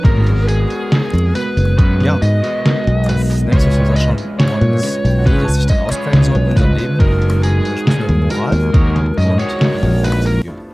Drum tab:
HH |xxxxxxxxxx-xxxxx|xxxxxxxxxx-xxxxx|xxxxxxxxxx-xxxxx|
TB |x-xxx-xxx-xxx-xx|x-xxx-xxx-xxx-xx|x-xxx-xxx-xxx-xx|
SD |----o----o--o---|----o-------o---|----o----o--o---|
BD |o-------o-------|o-------o-o---o-|o-------o-------|